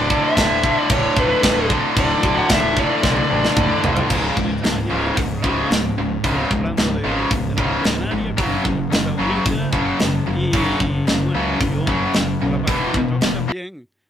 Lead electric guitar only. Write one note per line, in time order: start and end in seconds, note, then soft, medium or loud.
0.00 0.21 D5 loud
0.24 0.78 E5 loud
0.78 0.91 D5 loud
0.92 1.18 C#5 loud
1.19 1.68 B4 medium
1.99 2.39 D5 medium
2.38 2.50 F#5 loud
2.53 2.79 E5 medium
2.79 3.81 D5 medium